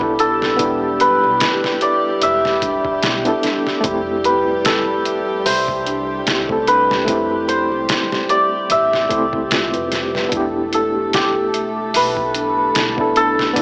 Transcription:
0.00 0.56 B1 medium
0.00 10.34 G3 medium
0.00 0.54 B3 medium
0.00 0.19 D4 medium
0.00 0.55 D4 medium
0.00 0.60 E4 medium
0.00 0.56 E4 medium
0.00 1.23 G4 loud
0.00 1.31 G4 medium
0.00 10.34 G4 medium
0.00 0.19 A4 medium
0.00 0.56 A4 medium
0.00 1.00 B4 medium
0.00 1.82 E5 medium
0.00 kick medium
0.19 0.58 D4 medium
0.19 3.13 A4 loud
0.19 closed hi-hat medium
0.42 snare medium
0.56 1.18 E1 medium
0.56 2.97 B3 loud
0.56 2.98 D4 medium
0.56 1.20 E4 medium
0.56 kick loud
0.56 closed hi-hat medium
0.62 3.00 E4 medium
0.62 3.01 G4 loud
1.00 3.74 B4 medium
1.00 closed hi-hat medium
1.23 1.39 B1 medium
1.23 1.40 G4 medium
1.40 1.61 E4 medium
1.40 snare loud
1.40 closed hi-hat loud
1.63 1.80 G4 loud
1.63 snare medium
1.81 4.28 D5 medium
1.81 2.03 E5 medium
1.81 closed hi-hat medium
2.22 2.99 E1 medium
2.22 2.60 E5 loud
2.22 4.53 E5 loud
2.22 closed hi-hat medium
2.45 snare soft
2.62 3.01 D4 medium
2.62 kick loud
2.62 closed hi-hat medium
2.85 kick loud
3.03 3.23 B1 loud
3.03 3.42 E4 medium
3.03 snare loud
3.03 closed hi-hat medium
3.25 3.79 B3 medium
3.25 3.80 D4 medium
3.25 3.80 E4 medium
3.25 3.81 A4 medium
3.25 closed hi-hat soft
3.43 3.82 D4 medium
3.43 snare soft
3.43 closed hi-hat medium
3.67 snare soft
3.81 5.43 F1 loud
3.81 6.21 A3 loud
3.81 6.23 C4 medium
3.81 4.45 E4 loud
3.81 kick loud
3.81 closed hi-hat medium
3.86 6.24 E4 medium
3.86 6.25 G4 loud
4.24 5.52 B4 medium
4.24 closed hi-hat medium
4.47 4.64 G4 medium
4.65 4.85 E4 medium
4.65 7.58 A4 medium
4.65 snare loud
4.65 closed hi-hat medium
4.87 5.04 G4 medium
5.05 5.27 E5 medium
5.05 closed hi-hat medium
5.46 6.24 C2 loud
5.46 6.74 C5 medium
5.46 5.85 E5 loud
5.46 open hi-hat medium
5.68 kick medium
5.86 6.25 D4 medium
5.86 closed hi-hat medium
6.27 7.05 C2 medium
6.27 6.66 E4 medium
6.27 snare loud
6.27 closed hi-hat medium
6.49 7.03 A3 medium
6.49 7.04 C4 medium
6.49 7.04 E4 medium
6.49 7.05 A4 medium
6.49 kick medium
6.67 7.06 D4 medium
6.67 7.54 B4 loud
6.67 closed hi-hat medium
6.91 snare medium
7.05 7.67 F1 loud
7.05 9.05 A3 medium
7.05 9.07 C4 medium
7.05 7.69 E4 medium
7.05 kick loud
7.05 closed hi-hat medium
7.10 9.08 E4 medium
7.10 9.09 G4 loud
7.48 10.12 C5 loud
7.48 closed hi-hat medium
7.71 7.87 C2 medium
7.71 7.88 G4 medium
7.89 8.09 E4 medium
7.89 snare loud
7.89 closed hi-hat medium
8.11 8.29 G4 loud
8.11 snare medium
8.29 10.76 D5 loud
8.29 8.51 E5 medium
8.29 closed hi-hat medium
8.70 9.06 A1 medium
8.70 8.90 E5 loud
8.70 11.01 E5 loud
8.70 closed hi-hat medium
8.93 snare soft
9.09 9.69 C2 medium
9.09 9.36 A3 medium
9.09 9.37 C4 medium
9.09 9.37 E4 medium
9.09 9.38 C5 loud
9.09 9.31 E5 medium
9.09 kick medium
9.09 closed hi-hat medium
9.33 kick loud
9.51 9.72 F4 loud
9.51 snare loud
9.51 closed hi-hat medium
9.74 10.29 F1 medium
9.74 9.91 B4 medium
9.74 closed hi-hat soft
9.92 10.13 G4 medium
9.92 snare soft
9.92 closed hi-hat medium
10.14 10.31 B4 medium
10.14 snare soft
10.29 11.91 E1 medium
10.29 13.62 A3 medium
10.29 12.70 B3 medium
10.29 12.71 D4 medium
10.29 10.93 E4 loud
10.29 13.62 A4 medium
10.29 kick loud
10.29 closed hi-hat medium
10.34 12.72 E4 medium
10.34 12.74 G4 loud
10.73 13.17 A4 medium
10.73 closed hi-hat medium
10.95 11.12 G4 loud
11.13 11.33 E4 medium
11.13 13.62 G4 medium
11.13 snare loud
11.13 closed hi-hat medium
11.36 11.53 G4 loud
11.54 11.75 E5 medium
11.54 closed hi-hat medium
11.94 12.72 B1 medium
11.94 13.62 B4 medium
11.94 12.33 E5 loud
11.94 open hi-hat medium
12.17 kick medium
12.34 12.74 D4 medium
12.34 closed hi-hat medium
12.75 13.53 B1 medium
12.75 13.14 E4 medium
12.75 snare loud
12.75 closed hi-hat medium
12.97 13.52 B3 medium
12.97 13.52 D4 medium
12.97 13.53 E4 medium
12.97 kick loud
13.01 13.54 A4 loud
13.16 13.55 D4 medium
13.16 13.62 A4 loud
13.16 closed hi-hat medium
13.39 snare medium
13.53 13.62 E1 loud
13.53 13.62 B3 medium
13.53 13.62 D4 medium
13.53 13.62 E4 loud
13.53 kick loud
13.53 closed hi-hat medium

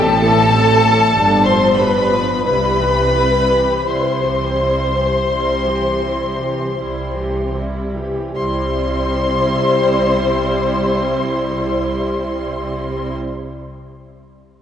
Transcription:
0.00 1.00 A1 loud
0.00 1.00 A2 loud
0.00 0.21 A3 medium
0.00 0.21 C4 medium
0.00 1.46 A4 loud
0.00 1.46 A5 loud
0.23 0.53 E3 medium
0.23 0.53 A3 medium
0.54 0.82 A3 medium
0.54 0.84 C4 medium
0.83 1.15 E3 medium
0.83 1.14 A3 medium
1.14 2.29 G1 loud
1.14 2.29 G2 loud
1.14 1.44 G3 medium
1.14 1.44 D4 medium
1.45 1.78 F3 medium
1.45 1.78 B3 medium
1.45 1.77 C5 loud
1.45 1.78 C6 loud
1.77 2.11 G3 medium
1.77 2.11 D4 medium
1.77 2.44 B4 loud
1.77 2.44 B5 medium
2.11 2.46 F3 medium
2.11 2.46 B3 medium
2.45 3.70 C2 medium
2.45 3.70 C3 medium
2.45 2.78 G3 medium
2.45 2.78 E4 medium
2.45 3.83 B4 loud
2.45 3.83 B5 loud
2.81 3.16 E3 medium
2.81 3.16 G4 medium
3.16 3.51 G3 medium
3.16 3.51 E4 medium
3.51 3.87 E3 medium
3.51 3.87 G4 medium
3.86 5.13 C2 medium
3.86 5.13 C3 medium
3.86 4.20 G3 medium
3.86 4.19 E4 medium
3.86 7.53 C5 medium
3.86 7.57 C6 medium
4.22 4.58 E3 medium
4.22 4.58 G4 medium
4.57 4.93 G3 medium
4.57 4.93 E4 medium
4.94 5.30 E3 medium
4.94 5.30 G4 medium
5.29 6.61 C2 medium
5.29 6.61 C3 medium
5.29 5.64 G3 medium
5.29 5.64 E4 medium
5.66 6.04 E3 medium
5.66 6.04 G4 medium
6.03 6.41 G3 soft
6.03 6.41 E4 medium
6.40 6.79 E3 medium
6.40 6.79 G4 soft
6.78 8.18 C2 medium
6.78 8.17 C3 medium
6.78 7.14 G3 medium
6.78 7.15 E4 medium
7.17 7.57 E3 medium
7.17 7.57 G4 soft
7.56 7.96 G3 medium
7.56 7.96 E4 medium
7.96 8.36 E3 medium
7.96 8.36 G4 medium
8.35 13.17 C2 medium
8.35 13.16 C3 medium
8.35 13.16 G3 medium
8.35 13.16 E4 medium
8.35 13.17 C5 medium
8.35 13.17 C6 loud

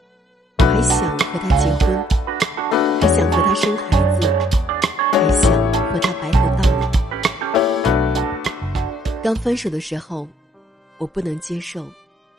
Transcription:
0.59 0.97 B1 loud
0.59 1.46 A3 medium
0.59 1.46 D4 medium
0.59 1.46 F#4 medium
0.59 1.47 B4 medium
0.59 kick loud
0.59 closed hi-hat medium
0.90 1.09 D4 medium
0.90 1.09 F#4 medium
0.90 1.10 A4 medium
0.90 closed hi-hat medium
1.08 muted fingered electric bass stroke soft
1.19 cross-stick loud
1.19 closed hi-hat medium
1.37 muted clean electric guitar stroke soft
1.50 1.74 C#2 medium
1.50 1.71 D4 medium
1.50 1.67 F#4 medium
1.50 1.66 A4 medium
1.50 kick medium
1.50 open hi-hat soft
1.67 muted clean electric guitar stroke soft
1.80 2.00 D4 medium
1.80 2.00 F#4 medium
1.80 2.01 A4 medium
1.80 kick medium
1.80 closed hi-hat medium
2.10 muted clean electric guitar stroke soft
2.10 kick medium
2.10 closed hi-hat medium
2.27 2.40 D4 soft
2.27 2.41 F#4 soft
2.27 2.40 B4 soft
2.40 muted clean electric guitar stroke soft
2.40 cross-stick loud
2.40 closed hi-hat medium
2.57 2.71 D4 medium
2.57 2.71 F#4 medium
2.57 2.72 A4 medium
2.71 2.94 A3 medium
2.71 2.94 D4 medium
2.71 2.94 F#4 medium
2.71 2.94 B4 medium
2.71 muted clean electric guitar stroke soft
2.71 open hi-hat soft
2.88 muted clean electric guitar stroke soft
3.01 3.39 E2 loud
3.01 3.88 G#3 medium
3.01 3.88 D4 medium
3.01 3.88 F#4 medium
3.01 3.89 C#5 medium
3.01 closed hi-hat medium
3.32 3.51 D4 medium
3.32 3.52 G#4 medium
3.32 3.52 C#5 medium
3.32 closed hi-hat medium
3.48 muted fingered electric bass stroke soft
3.61 cross-stick loud
3.61 closed hi-hat medium
3.78 muted clean electric guitar stroke soft
3.92 4.53 F#2 medium
3.92 4.11 D4 medium
3.92 4.09 G#4 medium
3.92 4.08 C#5 medium
3.92 kick medium
3.92 closed hi-hat medium
4.09 muted clean electric guitar stroke soft
4.22 4.42 D4 medium
4.22 4.42 G#4 medium
4.22 4.42 C#5 medium
4.22 closed hi-hat medium
4.40 cross-stick soft
4.51 4.90 E2 medium
4.51 muted clean electric guitar stroke soft
4.51 kick medium
4.51 closed hi-hat medium
4.69 4.81 D4 soft
4.69 4.82 G#4 soft
4.69 4.82 D5 medium
4.82 muted clean electric guitar stroke soft
4.82 cross-stick loud
4.82 closed hi-hat medium
4.99 5.12 D4 medium
4.99 5.12 G#4 medium
4.99 5.13 C#5 medium
5.13 5.35 G#3 medium
5.13 5.36 D4 medium
5.13 5.36 F#4 medium
5.13 5.36 C#5 medium
5.13 muted clean electric guitar stroke soft
5.13 closed hi-hat medium
5.29 muted clean electric guitar stroke soft
5.29 kick medium
5.43 5.80 A1 medium
5.43 6.30 A3 medium
5.43 6.30 E4 medium
5.43 6.30 G4 medium
5.43 6.30 C#5 medium
5.43 kick medium
5.43 closed hi-hat medium
5.73 5.92 C#4 medium
5.73 5.93 G4 medium
5.73 5.93 A4 medium
5.73 closed hi-hat medium
5.90 muted fingered electric bass stroke soft
6.02 cross-stick loud
6.02 closed hi-hat medium
6.20 muted clean electric guitar stroke soft
6.33 6.94 B1 medium
6.33 6.53 C#4 medium
6.33 6.50 G4 medium
6.33 6.49 A4 medium
6.33 kick medium
6.33 closed hi-hat medium
6.50 muted clean electric guitar stroke soft
6.63 6.83 C#4 medium
6.63 6.84 G4 medium
6.63 6.84 A4 medium
6.63 kick medium
6.63 closed hi-hat medium
6.81 cross-stick soft
6.93 7.31 A1 medium
6.93 muted clean electric guitar stroke soft
6.93 kick medium
6.93 closed hi-hat medium
7.11 7.24 C#4 soft
7.11 7.24 G4 soft
7.11 7.24 B4 medium
7.23 muted clean electric guitar stroke soft
7.23 cross-stick loud
7.23 closed hi-hat medium
7.41 7.54 C#4 medium
7.41 7.54 G4 medium
7.41 7.55 A4 medium
7.54 7.76 A3 medium
7.54 7.77 E4 medium
7.54 7.77 G4 medium
7.54 7.77 C#5 medium
7.54 muted clean electric guitar stroke soft
7.54 open hi-hat soft
7.72 muted clean electric guitar stroke soft
7.84 8.22 B1 medium
7.84 8.71 A3 medium
7.84 8.71 D4 medium
7.84 8.71 F#4 medium
7.84 8.71 B4 medium
7.84 closed hi-hat medium
8.15 8.34 D4 medium
8.15 8.35 F#4 medium
8.15 8.35 A4 medium
8.15 closed hi-hat medium
8.32 muted fingered electric bass stroke soft
8.44 muted fingered electric bass stroke soft
8.44 cross-stick medium
8.44 closed hi-hat medium
8.62 8.85 F#1 medium
8.62 muted clean electric guitar stroke soft
8.75 8.94 D4 medium
8.75 8.92 F#4 medium
8.75 8.90 A4 medium
8.75 kick medium
8.75 cross-stick soft
8.75 closed hi-hat medium
8.92 muted clean electric guitar stroke soft
9.05 9.24 D4 medium
9.05 9.25 F#4 medium
9.05 9.25 A4 medium
9.05 kick medium
9.05 closed hi-hat medium
9.24 cross-stick soft
9.35 9.73 A1 medium
9.35 muted clean electric guitar stroke soft
9.35 kick medium
9.35 closed hi-hat medium
9.51 9.64 D4 soft
9.51 9.65 F#4 soft
9.51 9.65 B4 soft
9.65 muted clean electric guitar stroke soft
9.65 cross-stick loud
9.65 closed hi-hat medium
9.81 9.94 D4 medium
9.81 9.95 F#4 medium
9.81 9.96 A4 medium
9.95 10.18 A3 medium
9.95 10.18 D4 medium
9.95 10.18 F#4 medium
9.95 10.18 B4 medium
9.95 muted clean electric guitar stroke soft
9.95 closed hi-hat medium
10.12 muted clean electric guitar stroke soft
10.12 kick medium

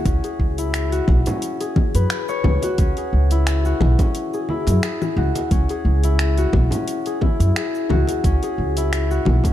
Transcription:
0.00 0.58 E4 medium
0.00 0.92 F#4 medium
0.00 0.24 G#4 medium
0.05 0.17 C#2 medium
0.05 1.26 C#4 medium
0.05 kick loud
0.05 open hi-hat medium
0.05 shaker medium
0.24 1.60 G#4 medium
0.24 open hi-hat soft
0.24 shaker soft
0.39 0.99 C#2 medium
0.39 kick medium
0.58 3.19 E4 medium
0.58 open hi-hat soft
0.58 shaker medium
0.74 finger snap medium
0.74 open hi-hat medium
0.74 shaker medium
0.92 2.63 F#4 medium
0.92 open hi-hat soft
0.92 shaker soft
1.08 1.20 B1 medium
1.08 kick loud
1.08 muted conga medium
1.08 high conga medium
1.08 low conga medium
1.26 2.79 C#4 medium
1.26 open hi-hat soft
1.26 low conga loud
1.26 shaker medium
1.42 open hi-hat medium
1.42 shaker medium
1.61 2.97 G#4 medium
1.61 open hi-hat soft
1.61 shaker soft
1.76 kick loud
1.76 high conga medium
1.76 low conga medium
1.95 2.05 F#2 medium
1.95 4.00 B4 medium
1.95 open hi-hat soft
1.95 shaker medium
2.10 finger snap loud
2.10 open hi-hat medium
2.10 shaker medium
2.28 4.20 C#5 loud
2.28 shaker soft
2.44 2.56 C#2 loud
2.44 muted conga soft
2.44 low conga medium
2.62 3.65 F#4 medium
2.62 open hi-hat soft
2.62 muted conga medium
2.62 shaker medium
2.78 2.90 C#2 loud
2.78 3.99 C#4 medium
2.78 kick loud
2.78 open hi-hat medium
2.78 shaker medium
2.97 4.33 G#4 medium
2.97 open hi-hat soft
2.97 shaker soft
3.13 3.72 C#2 medium
3.31 4.49 E4 medium
3.31 open hi-hat soft
3.31 shaker medium
3.47 finger snap loud
3.47 open hi-hat medium
3.47 shaker medium
3.65 5.17 F#4 medium
3.65 shaker soft
3.81 3.92 B1 medium
3.81 muted conga medium
3.81 high conga medium
3.81 low conga medium
3.99 5.51 C#4 medium
3.99 kick loud
3.99 open hi-hat soft
3.99 low conga medium
3.99 shaker medium
4.15 open hi-hat medium
4.15 shaker medium
4.33 4.83 G#4 medium
4.33 shaker soft
4.49 6.04 E4 medium
4.49 high conga medium
4.67 4.77 F#2 medium
4.67 open hi-hat soft
4.67 muted conga medium
4.67 shaker medium
4.83 5.70 G#4 medium
4.83 finger snap medium
4.83 open hi-hat medium
4.83 shaker medium
5.02 low conga medium
5.02 shaker soft
5.17 5.29 C#2 loud
5.17 6.38 F#4 medium
5.35 open hi-hat soft
5.35 muted conga medium
5.35 high conga medium
5.35 shaker medium
5.51 5.63 C#2 medium
5.51 6.72 C#4 medium
5.51 kick loud
5.51 open hi-hat medium
5.51 shaker medium
5.69 7.06 G#4 medium
5.69 open hi-hat soft
5.69 shaker soft
5.85 6.44 C#2 medium
6.04 7.22 E4 medium
6.04 open hi-hat soft
6.04 shaker medium
6.19 finger snap loud
6.19 open hi-hat medium
6.19 shaker medium
6.38 7.90 F#4 medium
6.38 open hi-hat soft
6.38 shaker soft
6.53 6.65 B1 medium
6.53 kick loud
6.53 muted conga medium
6.53 high conga medium
6.53 low conga medium
6.71 8.24 C#4 medium
6.71 open hi-hat soft
6.71 low conga medium
6.71 shaker medium
6.88 open hi-hat medium
6.88 shaker medium
7.06 7.56 G#4 medium
7.06 open hi-hat soft
7.06 shaker soft
7.21 8.77 E4 medium
7.21 kick loud
7.21 high conga medium
7.21 low conga medium
7.40 7.50 F#2 medium
7.40 open hi-hat soft
7.40 shaker medium
7.56 8.43 G#4 medium
7.56 finger snap loud
7.56 open hi-hat medium
7.56 shaker medium
7.75 shaker soft
7.89 8.02 C#2 loud
7.89 9.10 F#4 medium
7.89 muted conga soft
7.89 low conga medium
8.07 open hi-hat soft
8.07 muted conga medium
8.07 shaker medium
8.24 8.36 C#2 loud
8.24 9.44 C#4 medium
8.24 kick loud
8.24 open hi-hat medium
8.24 shaker medium
8.43 9.53 G#4 medium
8.43 open hi-hat soft
8.43 shaker soft
8.58 9.17 C#2 medium
8.77 9.53 E4 medium
8.77 open hi-hat soft
8.77 shaker medium
8.93 finger snap loud
8.93 open hi-hat medium
8.93 shaker medium
9.11 9.53 F#4 medium
9.11 shaker soft
9.25 9.38 B1 loud
9.25 muted conga medium
9.25 high conga medium
9.25 low conga medium
9.44 9.53 C#4 medium
9.44 kick loud
9.44 open hi-hat soft
9.44 low conga medium
9.44 shaker medium

